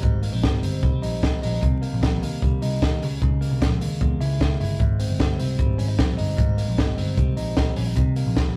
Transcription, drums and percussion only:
0.03 kick medium
0.03 closed hi-hat medium
0.23 open hi-hat medium
0.43 kick loud
0.43 snare loud
0.43 closed hi-hat medium
0.63 open hi-hat medium
0.83 kick medium
0.83 closed hi-hat medium
1.03 open hi-hat medium
1.23 kick loud
1.23 snare loud
1.23 closed hi-hat medium
1.43 open hi-hat medium
1.63 kick medium
1.63 closed hi-hat medium
1.83 open hi-hat medium
2.03 kick loud
2.03 snare loud
2.03 closed hi-hat medium
2.23 open hi-hat medium
2.42 kick medium
2.42 closed hi-hat medium
2.62 open hi-hat medium
2.82 kick loud
2.82 snare loud
2.82 closed hi-hat medium
3.02 open hi-hat medium
3.22 kick medium
3.22 closed hi-hat medium
3.42 open hi-hat medium
3.62 kick loud
3.62 snare loud
3.62 closed hi-hat medium
3.81 open hi-hat medium
4.01 kick medium
4.01 closed hi-hat medium
4.21 open hi-hat medium
4.41 kick loud
4.41 snare loud
4.41 closed hi-hat medium
4.61 open hi-hat medium
4.80 kick medium
4.80 closed hi-hat medium
5.00 open hi-hat medium
5.20 kick loud
5.20 snare loud
5.20 closed hi-hat medium
5.39 open hi-hat medium
5.59 kick loud
5.59 closed hi-hat medium
5.79 open hi-hat medium
5.99 kick loud
5.99 snare loud
5.99 closed hi-hat medium
6.18 open hi-hat medium
6.38 kick loud
6.38 closed hi-hat medium
6.58 open hi-hat medium
6.78 kick medium
6.78 snare loud
6.78 closed hi-hat medium
6.98 open hi-hat medium
7.17 kick loud
7.17 closed hi-hat medium
7.37 open hi-hat medium
7.57 kick loud
7.57 snare loud
7.57 closed hi-hat medium
7.76 open hi-hat medium
7.96 kick medium
7.96 closed hi-hat medium
8.16 open hi-hat medium
8.37 kick loud
8.37 snare loud
8.37 closed hi-hat medium

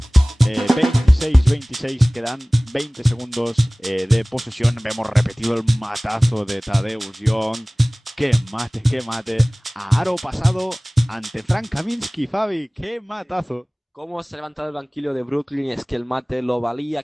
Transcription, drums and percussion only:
0.01 closed hi-hat soft
0.01 shekere soft
0.14 kick medium
0.14 open hi-hat medium
0.14 shekere medium
0.28 closed hi-hat soft
0.28 shekere soft
0.41 closed hi-hat medium
0.41 shekere medium
0.54 snare soft
0.54 closed hi-hat soft
0.54 shekere soft
0.68 snare medium
0.68 closed hi-hat soft
0.68 shekere medium
0.81 snare medium
0.81 shekere soft
0.94 snare soft
0.94 closed hi-hat medium
0.94 shekere medium
1.08 kick medium
1.08 closed hi-hat soft
1.08 shekere soft
1.21 closed hi-hat soft
1.21 shekere medium
1.34 kick medium
1.34 closed hi-hat soft
1.34 shekere soft
1.47 shekere medium
1.62 shekere soft
1.74 shekere medium
1.88 shekere soft
2.01 shekere medium
2.14 shekere soft
2.26 shekere medium
2.40 shekere soft
2.53 shekere medium
2.67 shekere soft
2.79 shekere medium
2.94 shekere soft
3.05 shekere medium
3.19 shekere soft
3.33 shekere medium
3.46 shekere soft
3.58 shekere medium
3.71 shekere soft
3.84 shekere medium
3.98 shekere soft
4.11 shekere medium
4.25 shekere soft
4.38 shekere medium
4.51 shekere soft
4.64 shekere medium
4.78 shekere soft
4.90 shekere medium
5.04 shekere soft
5.16 shekere medium
5.30 shekere soft
5.43 shekere medium
5.56 shekere soft
5.68 shekere medium
5.83 shekere soft
5.95 shekere medium
6.10 shekere soft
6.22 shekere medium
6.36 shekere soft
6.49 shekere medium
6.62 shekere soft
6.74 shekere medium
6.89 shekere soft
7.01 shekere medium
7.14 shekere soft
7.26 shekere medium
7.41 shekere soft
7.54 shekere medium
7.67 shekere soft
7.80 shekere medium
7.93 shekere soft
8.06 shekere medium
8.21 shekere soft
8.33 shekere medium
8.47 shekere soft
8.59 shekere medium
8.74 shekere soft
8.85 shekere medium
9.00 shekere soft
9.12 shekere medium
9.27 shekere soft
9.39 shekere medium
9.53 shekere soft
9.65 shekere medium
9.80 shekere soft
9.92 shekere medium
10.05 shekere soft
10.17 shekere medium
10.32 shekere soft
10.45 shekere medium
10.59 shekere soft
10.71 shekere medium
10.85 shekere soft
10.97 shekere medium
11.11 shekere soft
11.23 shekere medium
11.37 shekere soft
11.49 shekere medium
11.64 shekere soft
11.76 shekere medium
11.90 shekere soft
12.02 shekere medium

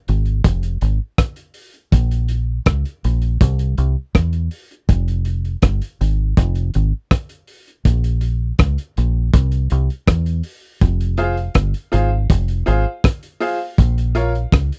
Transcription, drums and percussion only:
0.08 closed hi-hat medium
0.25 closed hi-hat soft
0.44 kick loud
0.44 closed hi-hat loud
0.63 closed hi-hat medium
0.81 closed hi-hat medium
1.18 kick loud
1.18 cross-stick loud
1.18 closed hi-hat loud
1.36 closed hi-hat medium
1.54 open hi-hat medium
1.74 closed hi-hat soft
1.92 kick medium
1.92 closed hi-hat medium
2.11 closed hi-hat medium
2.28 closed hi-hat medium
2.66 kick loud
2.66 cross-stick loud
2.66 closed hi-hat medium
2.85 closed hi-hat medium
3.04 closed hi-hat medium
3.22 closed hi-hat soft
3.41 kick loud
3.41 closed hi-hat loud
3.59 closed hi-hat medium
3.78 closed hi-hat medium
4.15 kick loud
4.15 cross-stick loud
4.15 closed hi-hat loud
4.33 closed hi-hat soft
4.51 open hi-hat medium
4.71 closed hi-hat soft
4.89 kick loud
4.89 closed hi-hat medium
5.08 closed hi-hat medium
5.25 closed hi-hat medium
5.45 closed hi-hat soft
5.62 kick loud
5.62 cross-stick loud
5.62 closed hi-hat loud
5.82 closed hi-hat medium
6.01 closed hi-hat medium
6.37 kick loud
6.37 closed hi-hat medium
6.55 closed hi-hat medium
6.74 closed hi-hat medium
7.11 kick loud
7.11 cross-stick loud
7.11 closed hi-hat loud
7.29 closed hi-hat medium
7.47 open hi-hat medium
7.68 closed hi-hat soft
7.85 kick medium
7.85 closed hi-hat medium
8.04 closed hi-hat medium
8.21 closed hi-hat medium
8.59 kick loud
8.59 cross-stick loud
8.59 closed hi-hat medium
8.78 closed hi-hat medium
8.97 closed hi-hat medium
9.34 kick loud
9.34 closed hi-hat loud
9.52 closed hi-hat medium
9.70 closed hi-hat medium
9.90 closed hi-hat soft
10.07 kick loud
10.07 cross-stick loud
10.07 closed hi-hat loud
10.26 closed hi-hat medium
10.43 open hi-hat medium
10.81 kick loud
10.81 closed hi-hat medium
11.01 closed hi-hat medium
11.17 closed hi-hat medium
11.37 closed hi-hat soft
11.54 kick loud
11.54 cross-stick loud
11.54 closed hi-hat loud
11.74 closed hi-hat medium
11.93 closed hi-hat medium
12.30 kick loud
12.30 closed hi-hat loud
12.48 closed hi-hat medium
12.67 closed hi-hat medium
13.04 kick loud
13.04 cross-stick loud
13.04 closed hi-hat loud
13.23 closed hi-hat medium
13.40 open hi-hat medium
13.78 kick loud
13.78 closed hi-hat medium
13.98 closed hi-hat medium
14.15 closed hi-hat medium
14.35 closed hi-hat soft
14.52 kick loud
14.52 cross-stick loud
14.52 closed hi-hat loud
14.72 closed hi-hat medium

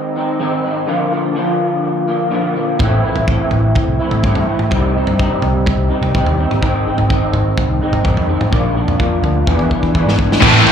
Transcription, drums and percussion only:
2.79 kick medium
2.79 floor tom medium
3.16 floor tom medium
3.28 kick medium
3.51 floor tom medium
3.75 kick medium
3.75 floor tom medium
4.11 floor tom medium
4.23 kick medium
4.23 mid tom medium
4.35 floor tom medium
4.59 mid tom medium
4.71 kick medium
4.71 floor tom medium
5.07 floor tom medium
5.19 kick medium
5.42 floor tom medium
5.66 kick medium
5.66 floor tom medium
6.03 floor tom medium
6.15 kick medium
6.15 mid tom medium
6.26 floor tom medium
6.51 mid tom medium
6.63 kick medium
6.63 floor tom medium
6.98 floor tom medium
7.10 kick medium
7.34 floor tom medium
7.58 kick medium
7.58 floor tom medium
7.93 floor tom medium
8.05 kick medium
8.05 mid tom medium
8.17 floor tom medium
8.41 mid tom medium
8.53 kick medium
8.53 floor tom medium
8.88 floor tom medium
9.00 kick medium
9.24 floor tom medium
9.47 kick medium
9.59 kick soft
9.71 kick medium
9.83 kick medium
9.95 kick medium
10.09 snare medium
10.19 kick medium
10.32 snare medium
10.42 kick loud
10.42 crash loud
10.67 ride medium

